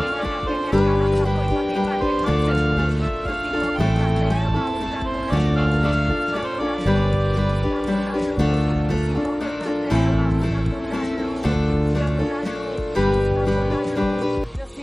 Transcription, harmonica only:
0.00 0.23 F5 medium
0.21 0.49 D5 loud
0.48 0.72 C5 medium
0.72 1.21 B4 medium
1.26 2.03 G5 medium
2.02 2.27 C5 medium
2.25 2.53 D5 medium
2.51 2.87 F5 loud
3.02 3.28 E5 medium
3.27 3.79 F5 medium
3.78 4.30 G5 medium
4.30 5.09 A5 medium
5.07 5.33 C5 medium
5.31 5.56 D5 medium
5.57 5.65 A4 medium
5.57 5.63 D5 medium
5.57 5.81 F5 medium
5.85 5.93 A4 medium
5.85 5.91 D5 medium
5.85 6.37 F5 medium
6.35 6.48 D5 medium
6.46 6.61 C5 medium
6.59 8.13 D5 medium

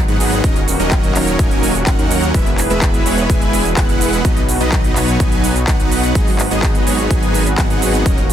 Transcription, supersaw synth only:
0.08 0.17 F#3 medium
0.08 0.17 B3 medium
0.08 0.17 D#4 medium
0.08 0.17 G#4 medium
0.08 0.17 F#5 medium
0.20 0.41 F#3 loud
0.20 0.41 B3 medium
0.20 0.41 D#4 medium
0.20 0.41 G#4 medium
0.20 0.41 F#5 loud
0.44 0.60 F#3 medium
0.44 0.60 C#4 medium
0.44 0.60 D#4 medium
0.44 0.60 A#4 medium
0.44 0.60 D#5 medium
0.80 1.13 F#3 medium
0.80 1.13 C#4 medium
0.80 1.13 D#4 medium
0.80 1.13 A#4 medium
0.80 1.13 D#5 medium
1.15 1.36 F#3 medium
1.15 1.36 C#4 medium
1.15 1.36 D#4 medium
1.15 1.36 A#4 medium
1.15 1.36 C#5 medium
1.39 1.72 F#3 medium
1.39 1.72 C#4 medium
1.39 1.72 D#4 medium
1.39 1.72 A#4 medium
1.39 1.72 G#5 loud
1.87 1.96 F#3 medium
1.87 1.96 C#4 medium
1.87 1.96 D#4 medium
1.87 1.96 A#4 medium
1.87 1.96 F#5 loud
1.99 2.32 F#3 medium
1.99 2.32 C#4 medium
1.99 2.32 D#4 medium
1.99 2.32 A#4 medium
1.99 2.32 F#5 medium
2.34 2.50 G#3 medium
2.34 2.50 B3 medium
2.34 2.50 E4 medium
2.34 2.50 B4 medium
2.34 2.50 E5 medium
2.70 3.03 G#3 medium
2.70 3.03 B3 medium
2.70 3.03 E4 medium
2.70 3.03 B4 medium
2.70 3.03 E5 medium
3.06 3.27 G#3 medium
3.06 3.27 B3 medium
3.06 3.27 E4 medium
3.06 3.27 B4 medium
3.06 3.27 C#5 medium
3.30 3.62 G#3 medium
3.30 3.62 B3 medium
3.30 3.62 E4 medium
3.30 3.63 B4 medium
3.30 3.62 G#5 loud
3.77 3.86 G#3 loud
3.77 3.86 B3 medium
3.77 3.86 E4 medium
3.77 3.86 B4 medium
3.77 3.86 F#5 loud
3.89 4.22 G#3 medium
3.89 4.22 B3 medium
3.89 4.22 E4 medium
3.89 4.22 B4 medium
3.89 4.22 F#5 medium
4.25 4.41 F#3 medium
4.25 4.41 B3 medium
4.25 4.41 D#4 medium
4.25 4.41 B4 medium
4.25 4.41 D#5 medium
4.61 4.93 F#3 medium
4.61 4.93 B3 medium
4.61 4.93 D#4 medium
4.61 4.93 B4 medium
4.61 4.93 D#5 medium
4.96 5.17 F#3 medium
4.96 5.17 B3 medium
4.96 5.17 D#4 medium
4.96 5.17 B4 medium
4.96 5.17 C#5 medium
5.20 5.53 F#3 medium
5.20 5.53 B3 medium
5.20 5.53 D#4 medium
5.20 5.53 B4 medium
5.20 5.53 G#5 loud
5.68 5.77 F#3 loud
5.68 5.77 B3 medium
5.68 5.77 D#4 medium
5.68 5.77 B4 loud
5.68 5.77 F#5 loud
5.80 6.12 F#3 medium
5.80 6.12 B3 medium
5.80 6.12 D#4 medium
5.80 6.12 B4 medium
5.80 6.12 F#5 medium
6.15 6.31 F#3 medium
6.15 6.31 B3 medium
6.15 6.31 D#4 medium
6.15 6.31 G#4 medium
6.15 6.31 D#5 medium
6.51 6.84 F#3 medium
6.51 6.84 B3 medium
6.51 6.84 D#4 medium
6.51 6.84 G#4 medium
6.51 6.84 D#5 medium
6.87 7.08 F#3 medium
6.87 7.08 B3 medium
6.87 7.08 D#4 medium
6.87 7.08 G#4 medium
6.87 7.08 C#5 medium
7.11 7.43 F#3 medium
7.11 7.43 B3 medium
7.11 7.43 D#4 medium
7.11 7.43 G#4 medium
7.11 7.43 G#5 loud
7.58 7.67 F#3 loud
7.58 7.67 B3 medium
7.58 7.67 D#4 medium
7.58 7.67 G#4 medium
7.58 7.67 F#5 loud
7.70 8.03 F#3 medium
7.70 8.03 B3 medium
7.70 8.03 D#4 medium
7.70 8.03 G#4 medium
7.70 8.03 F#5 medium
8.06 8.22 F#3 medium
8.06 8.22 C#4 medium
8.06 8.22 D#4 medium
8.06 8.22 A#4 medium
8.06 8.22 D#5 medium

